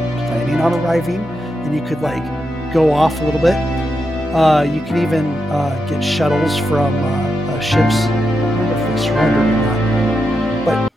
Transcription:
Already playing: grand piano B1 B3 F4, double bass section B1, harp B2 B3 D4 F4, cello section B2, viola section B3, french horn section D4 F4, violin section F4 D5
0.02 harp F3
0.15 grand piano D4
0.29 harp F4
0.51 harp B2, grand piano B2, clarinet D4, oboe B4, flute F5
0.79 harp D4
0.92 grand piano B3
1.05 harp B3
1.29 harp F3, grand piano F4
1.54 harp B3
1.66 grand piano D4
1.80 harp F4
2.02 grand piano C2, double bass section C2, cello section C3, harp C3, french horn section B3 E4, clarinet E4, violin section G4 E5, oboe B4, flute G5
2.29 harp G4
2.38 grand piano B3
2.52 harp E4
2.76 harp B3, grand piano G4
3.00 harp G3
3.13 grand piano E4
3.25 harp G4
3.47 grand piano G2, harp G3, clarinet E4, oboe B4, flute G5
3.73 harp G4
3.85 grand piano B3
3.96 harp E4
4.19 harp B3, grand piano G4
4.43 harp G3
4.54 grand piano E4
4.67 harp G4
4.89 double bass section G1, grand piano G2, cello section G2, harp G2, viola section B3, clarinet D4, violin section F4 D5, french horn section F4, oboe B4, flute F5
5.14 harp F4
5.25 grand piano B3
5.37 harp D4
5.59 harp B3, grand piano F4
5.83 harp D3
5.92 grand piano D4
6.06 harp F4
6.28 grand piano D3, harp D3, clarinet D4, oboe B4, flute F5
6.53 harp F4
6.62 grand piano B3
6.76 harp D4
6.98 harp B3, grand piano F4
7.26 harp D3
7.35 grand piano D4
7.49 harp F4
7.72 double bass section A1, grand piano A2, cello section A2, timpani A2, harp A2, viola section C4, clarinet D4, french horn section D4, oboe C5, flute F5
7.97 harp F4
8.06 grand piano C4
8.20 harp D4
8.43 harp C4, grand piano F4
8.68 harp A3
8.80 grand piano D4
8.93 harp F4
9.15 grand piano A2, harp A2, clarinet D4, oboe C5, flute F5
9.42 harp D4
9.53 grand piano C4
9.66 harp C4
9.91 harp A3, grand piano F4
10.16 harp C4
10.30 grand piano D4
10.42 harp F4
10.65 harp A2, timpani A2, grand piano A2, clarinet C4, violin section G4 C5, oboe C5, flute G5
10.70 french horn section C4 G4
10.84 timpani A2

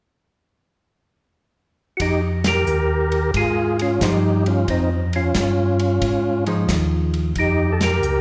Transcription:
1.97 tonewheel organ F2 F#4, kick, ride
2.01 tonewheel organ D#4 G4
2.44 tonewheel organ G4 A#4, snare, ride
2.67 tonewheel organ D#2, hi-hat pedal
3.12 ride
3.34 tonewheel organ G#2 F4 G#4, kick, ride
3.79 tonewheel organ C#4 F4, ride
4.01 tonewheel organ G2 D#4 G4, hollow-body jazz guitar F3 D#4 C5, kick, snare, hi-hat pedal, ride
4.46 tonewheel organ C#4 F4, ride
4.68 tonewheel organ F2 C4 D#4, kick, ride
5.13 tonewheel organ C#4 F4, ride
5.35 tonewheel organ G2, kick, snare, hi-hat pedal, ride
5.79 ride
6.02 tonewheel organ G#2, kick, ride
6.46 hollow-body jazz guitar F3 D#4 G#4 C5, ride
6.68 tonewheel organ D#2, kick, snare, hi-hat pedal, ride
7.14 ride
7.35 tonewheel organ F2 D#4, kick, ride
7.40 tonewheel organ G4
7.72 tonewheel organ A4
7.81 tonewheel organ G4 A#4, snare, ride
8.02 tonewheel organ C#2, hi-hat pedal

